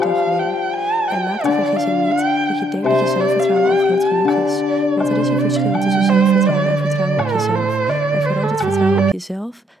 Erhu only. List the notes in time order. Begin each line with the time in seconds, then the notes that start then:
0.02 F5
0.39 G5
0.55 G5
0.73 A5
1.08 G5
1.43 D5
1.76 F5
2.11 G5
2.84 C5
3.20 D5
3.39 F5
3.57 G5
3.94 A5
4.29 D5
5.00 C5
5.38 D5
5.56 F5
5.74 G5
6.10 C5
6.46 D5
6.83 D5
7.19 A4
7.55 C5
7.89 D5
8.26 C5
8.44 A4
8.63 G4
8.98 D5